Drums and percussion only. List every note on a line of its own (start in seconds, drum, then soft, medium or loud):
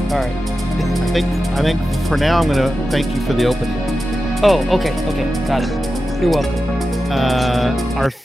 0.10 shaker medium
0.22 shaker soft
0.47 shaker medium
0.58 shaker medium
0.71 shaker soft
0.95 shaker medium
1.07 shaker medium
1.20 shaker soft
1.44 shaker medium
1.56 shaker medium
1.69 shaker soft
1.93 shaker medium
2.05 shaker soft
2.18 shaker soft
2.42 shaker medium
2.54 shaker soft
2.66 shaker soft
2.91 shaker medium
3.02 shaker soft
3.15 shaker soft
3.39 shaker medium
3.51 shaker medium
3.64 shaker soft
3.88 shaker medium
4.00 shaker soft
4.13 shaker soft
4.37 shaker medium
4.49 shaker soft
4.61 shaker soft
4.86 shaker medium
4.97 shaker soft
5.10 shaker soft
5.34 shaker medium
5.46 shaker soft
5.59 shaker soft
5.83 shaker medium
5.95 shaker soft
6.08 shaker soft
6.32 shaker medium
6.44 shaker soft
6.57 shaker soft
6.81 shaker medium
6.93 shaker soft
7.05 shaker soft
7.30 shaker medium
7.41 shaker medium
7.54 shaker soft
7.78 shaker medium
7.90 shaker soft
8.03 shaker soft